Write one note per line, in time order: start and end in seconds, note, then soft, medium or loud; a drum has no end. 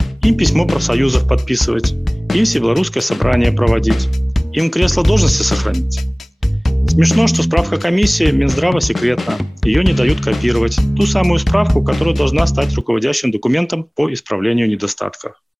0.00 0.10 C2 medium
0.00 kick medium
0.00 snare soft
0.00 closed hi-hat medium
0.23 0.46 F1 medium
0.23 kick medium
0.23 closed hi-hat medium
0.46 1.05 A1 medium
0.46 kick medium
0.46 closed hi-hat medium
0.69 snare medium
0.69 closed hi-hat medium
0.92 closed hi-hat medium
1.15 1.35 C2 medium
1.15 kick medium
1.15 closed hi-hat medium
1.38 closed hi-hat medium
1.61 1.81 D#2 medium
1.61 kick medium
1.61 closed hi-hat medium
1.84 2.04 F1 medium
1.84 kick medium
1.84 closed hi-hat medium
2.07 2.86 A1 medium
2.07 kick medium
2.07 closed hi-hat medium
2.30 snare medium
2.30 closed hi-hat medium
2.53 closed hi-hat medium
2.76 closed hi-hat medium
2.99 closed hi-hat soft
3.10 snare medium
3.21 3.31 F#1 medium
3.21 mid tom medium
3.33 floor tom medium
3.44 3.69 G#1 medium
3.44 kick medium
3.44 closed hi-hat medium
3.67 4.26 C2 medium
3.67 kick medium
3.67 closed hi-hat medium
3.90 snare medium
3.90 closed hi-hat medium
4.13 closed hi-hat medium
4.36 4.56 D#2 medium
4.36 kick loud
4.36 closed hi-hat medium
4.59 snare soft
4.59 closed hi-hat soft
4.82 5.02 F1 medium
4.82 kick medium
4.82 snare soft
4.82 closed hi-hat medium
5.05 5.24 G#1 medium
5.05 kick medium
5.05 closed hi-hat medium
5.28 6.07 C2 medium
5.28 kick medium
5.28 closed hi-hat medium
5.51 snare medium
5.51 closed hi-hat medium
5.74 closed hi-hat medium
5.97 closed hi-hat medium
6.20 closed hi-hat medium
6.43 6.52 G#1 medium
6.43 kick medium
6.43 closed hi-hat medium
6.65 6.88 C2 medium
6.65 kick medium
6.65 closed hi-hat medium
6.88 7.47 E2 medium
6.88 kick medium
6.88 closed hi-hat medium
7.11 snare loud
7.11 closed hi-hat medium
7.34 closed hi-hat medium
7.57 7.77 G2 medium
7.57 kick medium
7.57 closed hi-hat medium
7.80 closed hi-hat soft
8.03 8.23 A1 medium
8.03 kick medium
8.03 snare soft
8.03 closed hi-hat medium
8.26 8.45 C2 medium
8.26 kick medium
8.26 closed hi-hat medium
8.49 9.27 E2 medium
8.49 snare medium
8.72 high tom medium
8.83 kick medium
8.95 snare medium
9.18 snare medium
9.29 snare medium
9.40 mid tom medium
9.63 9.73 C2 medium
9.63 kick medium
9.75 kick medium
9.86 10.06 C#2 loud
9.86 kick medium
9.86 crash medium
10.09 10.68 C#2 medium
10.09 kick medium
10.09 snare soft
10.09 closed hi-hat medium
10.32 snare loud
10.32 closed hi-hat medium
10.55 closed hi-hat medium
10.78 11.37 C#2 medium
10.78 kick loud
10.78 closed hi-hat medium
11.01 closed hi-hat medium
11.24 closed hi-hat medium
11.47 11.67 E2 medium
11.47 kick medium
11.47 closed hi-hat medium
11.70 12.29 C#2 medium
11.70 kick medium
11.70 closed hi-hat medium
11.93 snare loud
11.93 closed hi-hat medium
12.16 snare soft
12.16 closed hi-hat medium
12.38 12.78 C#2 medium
12.38 kick medium
12.38 closed hi-hat medium
12.61 snare soft
12.61 closed hi-hat medium